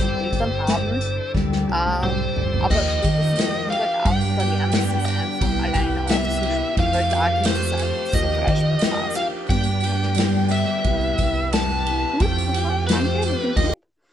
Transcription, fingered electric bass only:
0.00 G1
0.33 G1
1.35 D2
1.69 C2
2.36 G1
2.70 D#2
3.04 D#3
4.05 G2
5.41 C2
5.75 C2
6.77 F2
8.13 D#2
8.47 D#3
9.50 G2
10.85 C2
11.19 C2
12.20 F2
13.56 D#2

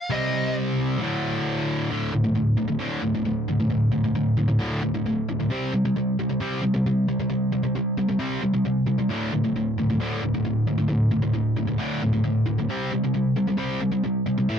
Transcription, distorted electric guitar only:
0.10 C3 G3 C4
0.99 D2 A2
1.04 D3
1.90 D2 A2 D3
2.13 D2 A2
2.24 D2 A2
2.35 D2 A2
2.57 D2 A2
2.68 D2 A2
2.79 D2 A2 D3
3.02 D2 A2
3.14 D2 A2
3.25 D2 A2
3.48 D2 A2
3.60 D2 A2
3.70 D2 A2
3.92 D2 A2
4.04 D2 A2
4.15 D2 A2
4.37 D2 A2
4.48 D2 A2
4.59 D2 A2 D3
4.82 D2 A2
4.94 D2 A2
5.06 D2 A2
5.29 D2 A2
5.40 D2 A2
5.50 C3 G3 C4
5.73 C3 G3
5.85 C3 G3
5.96 C3 G3
6.19 C3 G3
6.29 C3 G3
6.40 C3 G3 C4
6.62 C3 G3
6.74 C3 G3
6.86 C3 G3
7.08 C3 G3
7.19 C3 G3
7.30 C3 G3
7.52 C3 G3
7.63 C3 G3
7.75 C3 G3
7.97 C3 G3
8.09 C3 G3
8.19 C3 G3 C4
8.42 C3 G3
8.54 C3 G3
8.65 C3 G3
8.86 C3 G3
8.98 C3 G3
9.09 D2 A2 D3
9.33 D2 A2
9.44 D2 A2
9.56 D2 A2
9.78 D2 A2
9.90 D2 A2
10.00 D2 A2 D3
10.23 D2 A2
10.35 D2 A2
10.45 D2 A2
10.67 D2 A2
10.78 D2 A2
10.88 D2 A2
11.11 D2 A2
11.22 D2 A2
11.34 D2 A2
11.57 D2 A2
11.67 D2 A2
11.78 D2 A2 D3
12.02 D2 A2
12.13 D2 A2
12.24 D2 A2
12.46 D2 A2
12.58 D2 A2
12.69 C3 G3 C4
12.91 C3 G3
13.04 C3 G3
13.14 C3 G3
13.36 C3 G3
13.47 C3 G3
13.57 C3 G3 C4
13.81 C3 G3
13.92 C3 G3
14.04 C3 G3
14.26 C3 G3
14.38 C3 G3
14.49 A2 E3 A3

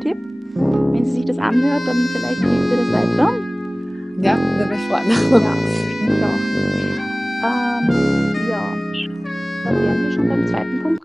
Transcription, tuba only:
0.61 C#2
2.43 F#1
2.69 A#1
2.88 A#1
4.24 F1
5.15 A1
6.06 G#1
6.32 G1
6.52 G1
7.88 C#2
9.70 F#1
9.96 A#1
10.16 A#1

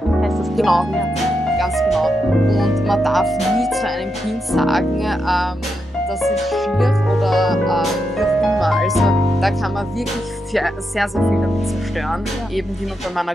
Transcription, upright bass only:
0.06 D#2
1.54 C#2
1.90 A1
2.26 G#1
4.51 C#2
6.74 G#1
8.22 C2
8.58 G#1
8.95 G1
11.16 F#1
13.02 muted upright bass stroke

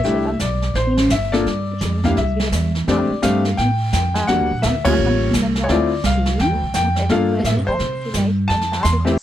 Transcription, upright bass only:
0.04 C2
0.40 B1
0.74 A1
1.09 G1
1.46 G2
1.81 F2
2.17 C2
2.52 E2
2.87 F2
3.09 muted upright bass stroke
3.23 G2
3.58 A2
3.93 F2
4.28 E2
4.40 D2
4.51 A#1
4.64 D2
4.99 A1
5.34 C2
5.68 D2
6.04 C2
6.39 E2
6.51 D2
6.62 C2
6.74 F2
7.09 G2
7.44 A2
7.56 G2
7.68 F2
7.79 C3
8.14 G2
8.49 F2
8.84 E2

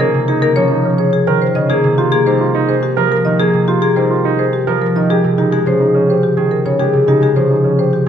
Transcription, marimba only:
0.00 A#4
0.28 G#4
0.42 A#4
0.56 C#5
0.98 C#5
1.13 G#4
1.42 C5
1.55 D#5
1.70 G#4
1.98 G4
2.12 G#4
2.26 C5
2.69 C5
2.83 G4
3.12 A#4
3.25 D#5
3.40 G#4
3.68 G4
3.82 G#4
3.96 C5
4.39 C5
4.53 G4
4.82 A#4
4.96 D#5
5.10 G#4
5.38 G4
5.52 G#4
5.67 C5
6.10 C5
6.23 G4
6.51 A#4
6.66 C#5
6.79 G#4
7.08 G4
7.23 G#4
7.36 C5
7.79 C5
7.93 G4

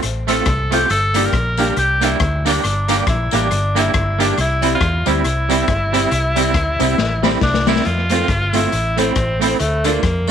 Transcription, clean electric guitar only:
0.27 A3 C4 F4
0.71 A3 C4 F4
1.14 A#3 D4 G4
1.58 A#3 D4 G4
2.01 A#3 D4 G4
2.45 A#3 D4 G4
2.88 A#3 D4 G4
3.32 A#3 D4 G4
3.75 A#3 D4 G4
4.18 A#3 D4 G4
4.62 G3 C4 E4
5.06 G3 C4 E4
5.49 G3 C4 E4
5.92 G3 C4 E4
6.36 G3 C4 E4
6.79 G3 C4 E4
7.23 G3 C4 E4
7.67 G3 C4 E4
8.10 A3 C4 F4
8.53 A3 C4 F4
8.97 A3 C4 E4
9.40 A3 C4 E4
9.84 A3 D4 F4

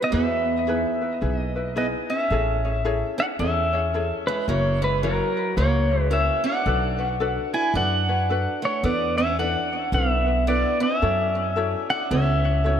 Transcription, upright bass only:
0.13 E2
1.22 B1
2.30 A1
3.39 E2
4.48 F#1
5.57 C#2
6.66 B1
7.74 F#2
8.83 E2
9.92 B1
11.02 F#2
12.11 C#2

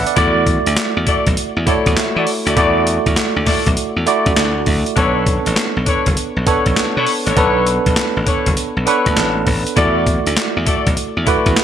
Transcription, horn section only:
0.17 E4 F#4 A4 D5
1.06 E4 F#4 A4 D5
1.66 E4 F#4 A4 D5
2.16 E4 F#4 A4 D5
2.46 E4 F#4 A4 D5
2.56 E4 F#4 A4 D5
3.46 E4 F#4 A4 D5
4.06 E4 F#4 A4 D5
4.96 D4 A4 B4 C#5
5.86 D4 A4 B4 C#5
6.46 D4 A4 B4 C#5
6.96 D4 A4 B4 C#5
7.26 D4 A4 B4 C#5
7.36 D4 A4 B4 C#5
8.26 D4 A4 B4 C#5
8.86 D4 A4 B4 C#5
9.76 E4 F#4 A4 D5
10.66 E4 F#4 A4 D5
11.26 E4 F#4 A4 D5

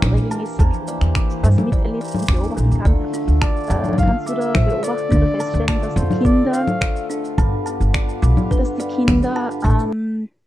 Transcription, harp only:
Already playing: E3 A#3 A#4
0.02 E4
0.31 A#4
0.58 E3 A#4
0.87 A#3
1.16 E4
1.44 A#4
1.72 E4
2.00 A#4
2.29 D4
2.43 E4
2.58 A#4
2.85 D3 A4
3.14 D4
3.42 F4
3.70 G4
3.85 A4
3.99 F4
4.27 A4
4.55 F4
4.84 A4
5.12 D3 A4
5.41 D4
5.68 F4
5.97 A4
6.25 F4
6.53 A4
6.81 F4
7.10 A4
7.38 G2 B4
7.67 B3
7.95 D4
8.23 B4
8.51 D4
8.80 B4
9.08 D4
9.37 B4
9.65 A2 A4

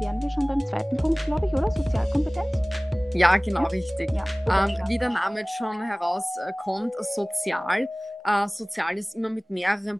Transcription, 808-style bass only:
Already playing: G#1
0.60 G#2
0.99 G#1
1.37 G#1
1.57 G#1
1.95 C#2
2.15 C#2
2.54 C#2
2.92 C#2
4.08 C#2
4.47 C#2

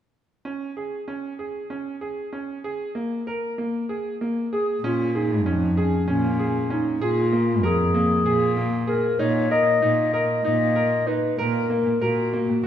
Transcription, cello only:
4.82 A#2
5.45 F2
6.08 A#2
7.01 A#2
7.63 F2
8.26 A#2
9.19 A#2
9.82 A#2
10.45 A#2
11.38 A#2
12.02 A#2

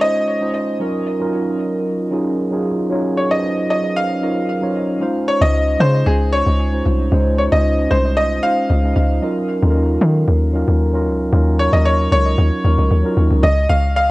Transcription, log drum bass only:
5.41 C#2
5.80 C#3
6.06 C#2
6.46 C#2
6.86 C2
7.12 C#2
7.52 C#2
7.91 C2
8.70 C#2
8.96 C#2
9.63 D#2
10.01 D#3
10.28 D#2
10.68 D#2
11.07 C#2
11.33 D#2
11.73 D#2
12.12 C#2
12.38 D#2
12.64 D#2
12.78 C#2
12.91 D#2
13.17 D#2
13.31 C#2
13.43 C#2
13.69 C#2

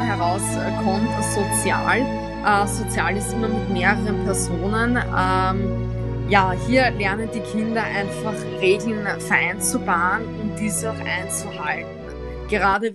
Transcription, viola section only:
Already playing: E3 E4
0.25 A3
0.53 C#4
0.80 A3
1.09 E3
1.37 C#3
1.66 E3
1.95 A3
2.25 C#4
2.53 C#3 F#4
2.83 F#3
3.12 A#3
3.41 C#4
3.70 A#3
4.00 F#3
4.29 C#3
4.59 F#3
4.87 A#3
5.16 C#4
5.46 A#3
5.76 F#3
6.06 C#3
6.34 F#3
6.63 A#3
6.93 C#4
7.21 D#3 F#4
7.50 F#3
7.77 A3
8.06 B3
8.34 A3
8.64 F#3
8.93 D#3
9.24 F#3
9.53 E3 E4
9.85 G3
10.16 B3
10.46 G3
10.78 C#3 G4
11.10 E3
11.41 F#3
11.72 A#3
12.05 D3 F#4
12.37 F#3
12.69 B3

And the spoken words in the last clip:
herauskommt, sozial äh, sozial ist immer mit mehreren Personen. Ähm, ja, hier lernen die Kinder einfach Regeln vereinzubaren und diese auch einzuhalten. Gerade